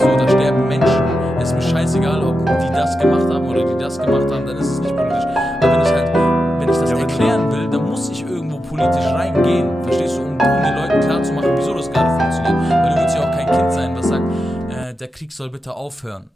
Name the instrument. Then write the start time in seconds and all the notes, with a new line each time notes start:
felt piano
Already playing: C2 C3 G3 G4 A4 D#5 F5 G5
0.00 C3 D#4 C5
0.27 G3 G4 D5
0.56 C3
0.81 E1 E2 G4 E5
1.09 E3
1.37 B2
1.65 E3
1.94 G3
2.22 E3
2.47 F2 C5 G5
2.73 F5
3.00 F3 G3 C4 F4 G4 D5
3.53 F4 G4 C5
3.99 D#5
4.07 C#2 F4 G#4 C#5
4.59 F3 G#3 C#4
4.85 C#5
4.98 D#5
5.10 F5
5.36 G#5
5.62 E2 G4 B4 E5
5.86 D5
6.13 E3 G3 B3 E4 G4 B4
6.67 B3 E4 G4
7.19 A2 C#4 E4 A4
7.71 A3 B3 C#4
8.78 F2 C5 F5
9.05 E5
9.35 F3 G3 C4 F4 G4 D5
9.87 F4 G4 C5
10.40 C#2 C#5 F5 G#5
10.63 G5
10.90 F3 G#3 G#4 D#5
10.94 C#4
11.43 F4 G#4 C#5
11.95 E2 E5 A5
12.20 G5
12.45 E3 G3 B3 G5
12.70 F5
12.96 E5
13.22 E5
13.47 F2 A4 C5 F5
14.03 F3 G3 A3